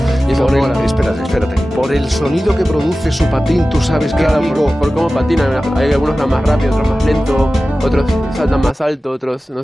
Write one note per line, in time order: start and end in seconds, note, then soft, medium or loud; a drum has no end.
0.00 0.28 C2 medium
0.00 0.46 C3 medium
0.00 0.29 E3 soft
0.00 0.29 A#3 medium
0.00 0.29 C#4 medium
0.08 0.22 A#3 medium
0.08 0.19 A#4 soft
0.08 0.20 C5 soft
0.08 0.20 E5 soft
0.08 cross-stick medium
0.20 0.74 C#4 loud
0.20 0.33 E4 soft
0.20 0.33 A#4 soft
0.20 0.32 C5 medium
0.20 0.31 E5 soft
0.20 closed hi-hat soft
0.31 0.44 C2 medium
0.31 0.60 A#4 soft
0.31 0.60 C5 medium
0.31 0.60 E5 medium
0.31 kick medium
0.31 cross-stick medium
0.47 0.83 C2 medium
0.47 1.00 G2 soft
0.47 0.71 E3 soft
0.47 0.71 A#3 soft
0.47 0.71 C#4 medium
0.47 kick medium
0.47 closed hi-hat medium
0.62 0.73 A#4 soft
0.62 0.74 C5 soft
0.62 0.74 E5 soft
0.62 cross-stick medium
0.62 closed hi-hat soft
0.73 0.92 E3 soft
0.73 1.18 A3 medium
0.73 0.92 A#3 medium
0.73 0.93 C#4 medium
0.73 0.87 E4 medium
0.73 0.87 A#4 medium
0.73 0.87 C5 medium
0.73 0.86 E5 medium
0.73 closed hi-hat soft
0.85 0.98 C2 medium
0.85 1.01 A#4 soft
0.85 1.01 C5 soft
0.85 1.00 E5 soft
0.85 kick medium
1.02 1.49 F2 medium
1.02 1.54 F3 medium
1.02 1.25 A3 medium
1.02 1.15 E4 medium
1.02 1.26 E4 medium
1.02 1.26 G4 soft
1.02 1.15 A4 medium
1.02 1.15 C5 medium
1.02 1.15 F5 medium
1.02 kick medium
1.02 cross-stick medium
1.02 closed hi-hat medium
1.16 1.28 C4 medium
1.16 1.27 A4 soft
1.16 1.28 C5 soft
1.16 1.28 F5 soft
1.16 closed hi-hat soft
1.28 1.45 A3 soft
1.28 1.59 B3 medium
1.28 1.45 E4 soft
1.28 1.45 G4 medium
1.28 muted cavaquinho stroke soft
1.28 cross-stick medium
1.28 closed hi-hat soft
1.41 1.69 A4 soft
1.41 1.69 C5 medium
1.41 1.68 F5 medium
1.41 kick medium
1.41 closed hi-hat soft
1.57 1.80 F2 medium
1.57 2.09 C3 medium
1.57 1.85 A3 medium
1.57 1.65 A3 medium
1.57 1.65 E4 soft
1.57 1.65 G4 medium
1.57 kick medium
1.57 cross-stick medium
1.57 closed hi-hat medium
1.71 2.07 A3 medium
1.71 2.07 E4 medium
1.71 2.07 G4 medium
1.71 1.82 A4 soft
1.71 1.82 C5 soft
1.71 1.82 F5 soft
1.71 closed hi-hat soft
1.82 1.97 B3 medium
1.82 muted cavaquinho stroke soft
1.82 cross-stick medium
1.82 closed hi-hat soft
1.93 2.07 F2 medium
1.93 2.10 A3 medium
1.93 2.09 A4 soft
1.93 2.09 C5 medium
1.93 2.09 F5 medium
1.93 kick medium
1.93 closed hi-hat soft
2.11 2.46 F2 medium
2.11 2.63 F3 medium
2.11 2.27 A3 medium
2.11 2.46 A3 soft
2.11 2.23 E4 medium
2.11 2.47 E4 medium
2.11 2.47 G4 medium
2.11 2.24 A4 medium
2.11 2.24 C5 medium
2.11 2.24 F5 medium
2.11 kick medium
2.11 closed hi-hat medium
2.25 2.37 B3 medium
2.25 2.37 A4 soft
2.25 2.37 C5 soft
2.25 2.37 F5 soft
2.25 cross-stick medium
2.37 2.88 A3 medium
2.37 2.50 E4 soft
2.37 2.50 A4 soft
2.37 2.49 C5 soft
2.37 2.48 F5 medium
2.37 closed hi-hat soft
2.48 2.61 F2 medium
2.48 2.78 A4 soft
2.48 2.77 C5 medium
2.48 2.77 F5 medium
2.48 kick medium
2.48 cross-stick medium
2.48 closed hi-hat soft
2.65 3.00 F2 medium
2.65 3.17 C3 soft
2.65 2.88 A3 soft
2.65 2.88 E4 soft
2.65 2.89 G4 medium
2.65 kick medium
2.65 closed hi-hat medium
2.79 2.90 A4 soft
2.79 2.91 C5 soft
2.79 2.92 F5 medium
2.79 cross-stick medium
2.91 3.17 A3 medium
2.91 3.04 E4 medium
2.91 3.17 E4 soft
2.91 3.17 G4 soft
2.91 3.05 A4 medium
2.91 3.04 C5 medium
2.91 3.03 F5 medium
2.91 closed hi-hat medium
3.02 3.16 B1 medium
3.02 3.18 A4 soft
3.02 3.18 C5 soft
3.02 3.18 F5 soft
3.02 kick medium
3.02 closed hi-hat soft
3.19 3.66 A1 medium
3.19 3.71 A2 medium
3.19 3.42 G3 soft
3.19 3.43 C4 soft
3.19 3.43 E4 medium
3.19 3.32 A4 medium
3.19 3.32 C5 medium
3.19 3.33 E5 medium
3.19 3.32 G5 medium
3.19 kick medium
3.19 cross-stick medium
3.19 closed hi-hat medium
3.33 3.48 D4 medium
3.33 3.44 C5 soft
3.33 3.45 E5 soft
3.33 3.45 G5 soft
3.45 3.83 G3 soft
3.45 4.02 B3 medium
3.45 3.83 E4 medium
3.45 muted cavaquinho stroke soft
3.45 cross-stick medium
3.45 closed hi-hat soft
3.58 3.86 C5 medium
3.58 3.86 E5 medium
3.58 3.85 G5 medium
3.58 kick medium
3.74 3.97 A1 medium
3.74 4.26 E3 soft
3.74 kick medium
3.74 cross-stick medium
3.74 closed hi-hat medium
3.88 4.11 G3 medium
3.88 4.11 C4 medium
3.88 4.11 E4 medium
3.88 3.99 C5 soft
3.88 3.99 E5 soft
3.88 3.99 G5 soft
4.00 4.12 A3 medium
4.00 muted cavaquinho stroke soft
4.00 cross-stick medium
4.00 closed hi-hat soft
4.11 4.24 A1 medium
4.11 4.64 F#3 medium
4.11 4.64 C4 medium
4.11 5.05 D4 medium
4.11 4.27 C5 soft
4.11 4.26 E5 medium
4.11 4.26 G5 medium
4.11 kick medium
4.28 4.63 D2 loud
4.28 4.80 D3 soft
4.28 4.41 D4 medium
4.28 4.41 A4 medium
4.28 4.41 C5 medium
4.28 4.41 F#5 medium
4.28 kick medium
4.28 closed hi-hat medium
4.42 4.54 A4 soft
4.42 4.54 C5 soft
4.42 4.55 F#5 soft
4.42 cross-stick medium
4.54 4.67 D4 soft
4.54 4.67 A4 soft
4.54 4.66 C5 medium
4.54 4.65 F#5 soft
4.54 closed hi-hat soft
4.66 4.79 D2 medium
4.66 4.95 A4 soft
4.66 4.95 C5 soft
4.66 4.94 F#5 medium
4.66 kick medium
4.66 cross-stick medium
4.83 5.18 D2 medium
4.83 5.34 A2 soft
4.83 4.99 F#3 soft
4.83 4.99 C4 soft
4.83 4.99 D#4 medium
4.83 kick medium
4.83 closed hi-hat medium
4.97 5.08 A4 soft
4.97 5.08 C5 soft
4.97 5.09 F#5 medium
4.97 cross-stick medium
4.97 closed hi-hat soft
5.08 5.27 F#3 soft
5.08 5.53 B3 medium
5.08 5.27 C4 soft
5.08 5.22 D4 medium
5.08 5.27 D#4 medium
5.08 5.22 A4 medium
5.08 5.21 C5 medium
5.08 5.20 F#5 medium
5.08 closed hi-hat soft
5.20 5.33 D2 medium
5.20 5.36 A4 soft
5.20 5.35 C5 soft
5.20 5.35 F#5 soft
5.20 kick medium
5.36 5.83 G1 medium
5.36 5.89 G2 medium
5.36 5.60 E3 medium
5.36 5.60 B3 medium
5.36 5.49 D4 medium
5.36 5.60 D4 medium
5.36 5.50 G4 medium
5.36 5.50 B4 medium
5.36 5.50 E5 medium
5.36 kick medium
5.36 cross-stick medium
5.36 closed hi-hat medium
5.51 5.63 D4 medium
5.51 5.63 G4 soft
5.51 5.63 B4 soft
5.51 5.63 E5 soft
5.51 closed hi-hat soft
5.63 5.80 E3 soft
5.63 5.93 B3 medium
5.63 5.80 B3 medium
5.63 5.80 D4 medium
5.63 muted cavaquinho stroke soft
5.63 cross-stick medium
5.63 closed hi-hat soft
5.75 6.04 G4 medium
5.75 6.03 B4 medium
5.75 6.03 E5 medium
5.75 kick medium
5.75 closed hi-hat soft
5.91 6.15 G1 medium
5.91 6.43 D3 soft
5.91 6.00 E3 soft
5.91 6.17 A3 medium
5.91 6.00 B3 soft
5.91 6.00 D4 medium
5.91 kick medium
5.91 cross-stick medium
5.91 closed hi-hat medium
6.05 6.42 E3 medium
6.05 6.42 B3 soft
6.05 6.42 D4 medium
6.05 6.16 G4 soft
6.05 6.16 B4 soft
6.05 6.17 E5 soft
6.05 closed hi-hat soft
6.17 6.30 B3 medium
6.17 muted cavaquinho stroke soft
6.17 cross-stick medium
6.17 closed hi-hat soft
6.28 6.42 G1 medium
6.28 6.44 A3 medium
6.28 6.44 G4 medium
6.28 6.44 B4 medium
6.28 6.44 E5 medium
6.28 kick medium
6.28 closed hi-hat soft
6.45 6.80 G1 loud
6.45 6.97 G2 medium
6.45 6.81 E3 medium
6.45 6.62 A3 medium
6.45 6.81 B3 soft
6.45 6.58 D4 medium
6.45 6.81 D4 medium
6.45 6.59 G4 medium
6.45 6.59 B4 medium
6.45 6.59 E5 medium
6.45 kick medium
6.45 closed hi-hat medium
6.60 6.71 B3 medium
6.60 6.72 G4 soft
6.60 6.72 B4 soft
6.60 6.72 E5 soft
6.60 cross-stick medium
6.71 7.27 A3 medium
6.71 6.85 D4 medium
6.71 6.86 G4 medium
6.71 6.85 B4 soft
6.71 6.84 E5 medium
6.71 closed hi-hat soft
6.83 6.96 G1 medium
6.83 7.12 B4 soft
6.83 7.12 E5 medium
6.83 kick medium
6.83 cross-stick medium
6.83 closed hi-hat soft
6.87 7.13 G4 medium
7.00 7.35 G1 medium
7.00 7.52 D3 medium
7.00 7.23 E3 soft
7.00 7.23 B3 soft
7.00 7.23 D4 medium
7.00 kick medium
7.00 closed hi-hat medium
7.14 7.26 G4 soft
7.14 7.26 B4 soft
7.14 7.27 E5 soft
7.14 cross-stick medium
7.26 7.44 E3 medium
7.26 7.44 B3 medium
7.26 7.70 C4 loud
7.26 7.39 D4 medium
7.26 7.45 D4 medium
7.26 7.39 G4 medium
7.26 7.39 B4 medium
7.26 7.38 E5 medium
7.26 closed hi-hat medium
7.37 7.50 F1 medium
7.37 7.53 G4 soft
7.37 7.53 B4 soft
7.37 7.52 E5 soft
7.37 kick medium
7.37 closed hi-hat soft
7.54 8.01 F#1 medium
7.54 8.06 F#2 medium
7.54 7.70 E3 soft
7.54 7.70 A3 medium
7.54 7.71 C4 medium
7.54 7.67 E4 medium
7.54 7.67 A4 medium
7.54 7.67 C5 medium
7.54 7.67 F#5 medium
7.54 kick medium
7.54 cross-stick medium
7.54 closed hi-hat medium
7.68 7.82 D4 medium
7.68 7.80 A4 soft
7.68 7.80 C5 soft
7.68 7.81 F#5 soft
7.80 7.97 E3 medium
7.80 7.97 A3 soft
7.80 8.10 B3 medium
7.80 7.98 C4 medium
7.80 muted cavaquinho stroke soft
7.80 cross-stick medium
7.80 closed hi-hat soft
7.93 8.21 A4 medium
7.93 8.21 C5 medium
7.93 8.20 F#5 medium
7.93 kick medium
8.09 8.32 F#1 medium
8.09 8.60 F#2 medium
8.09 8.18 E3 soft
8.09 8.37 A3 medium
8.09 8.18 A3 soft
8.09 8.18 C4 medium
8.09 kick medium
8.09 cross-stick medium
8.09 closed hi-hat medium
8.23 8.59 E3 medium
8.23 8.59 A3 medium
8.23 8.60 C4 medium
8.23 8.35 A4 soft
8.23 8.35 C5 soft
8.23 8.35 F#5 soft
8.35 8.50 B3 medium
8.35 muted cavaquinho stroke soft
8.35 cross-stick medium
8.35 closed hi-hat soft
8.45 8.59 F#1 medium
8.45 8.63 C4 medium
8.45 8.62 A4 soft
8.45 8.62 C5 medium
8.45 8.61 F#5 medium
8.45 kick medium
8.63 8.72 F1 medium
8.63 8.72 F2 medium
8.63 8.72 D#3 medium
8.63 8.72 A3 medium
8.63 8.72 D4 medium
8.63 8.72 D#4 medium
8.63 8.72 A4 medium
8.63 8.72 C5 medium
8.63 8.72 F5 medium
8.63 kick medium
8.63 closed hi-hat medium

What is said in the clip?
Y eso Por el- espérate, espérate. Por el sonido que produce su patín, tú sabes que Claro, amigo... por, por cómo patinan. Hay algunos que van más rápido, otros más lento, otros saltan más alto, otros, no